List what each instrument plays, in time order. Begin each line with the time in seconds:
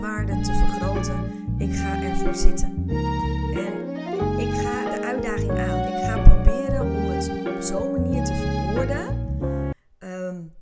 Already playing: tine electric piano G#3 A#3 D#4
0.18 fingered electric bass G#1
0.30 fingered electric bass A#1, tine electric piano F#3 G#3 D4, string section G#4 G#5
0.82 fingered electric bass G#1
0.95 fingered electric bass A#1, clean electric guitar F#4 G#4 D5
1.48 fingered electric bass A#1
1.61 fingered electric bass D#2, tine electric piano F3 G3 C#4, string section G4 G5
2.13 muted fingered electric bass stroke
2.25 clean electric guitar F4 G4 C#5
2.59 muted fingered electric bass stroke
2.77 fingered electric bass F2
2.90 fingered electric bass C#2, tine electric piano F3 A#3 D#4, string section A#4 A#5
3.23 fingered electric bass C#2
3.56 clean electric guitar F4 A#4 C#5
3.66 string section G#3 G#4
3.75 string section A#3 A#4
3.82 string section C4 C5
3.87 string section C#4 C#5
3.96 string section D#4 D#5
4.06 string section F4 F5
4.13 string section F#4 F#5, tine electric piano G4
4.20 fingered electric bass F#1, tine electric piano G#3 A#3 D#4 G#4, string section G#4 G#5
4.73 muted fingered electric bass stroke
4.86 clean electric guitar G#4 A#4 D#5
5.18 tine electric piano A#4, muted fingered electric bass stroke
5.38 fingered electric bass G#1
5.50 fingered electric bass A#1, tine electric piano F#3 G#3 D4 C#5, string section F#4 F#5
6.04 fingered electric bass G#1
6.16 fingered electric bass A#1, clean electric guitar F#4 G#4 D5
6.47 tine electric piano C#5
6.69 fingered electric bass A#1
6.80 fingered electric bass D#2, tine electric piano F3 G3 C#4 A#4, string section G4 G5
7.34 muted fingered electric bass stroke
7.46 clean electric guitar F4 G4 C#5
7.77 tine electric piano C#5, muted fingered electric bass stroke
7.98 fingered electric bass F2
8.12 fingered electric bass C#2, tine electric piano F3 A#3 D#4, string section G#4 G#5
8.44 fingered electric bass C#2
8.76 fingered electric bass G#1, clean electric guitar F4 A#4 C#5
9.10 fingered electric bass A#1
9.29 fingered electric bass C#2
9.40 fingered electric bass C#2, horn section G#2 F3 C#4, tine electric piano C#3 C#4 F4 C5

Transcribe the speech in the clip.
waarde te vergroten. Ik ga ervoor zitten. En ik ga de uitdaging aan. Ik ga proberen om het op zo'n manier te verwoorden um,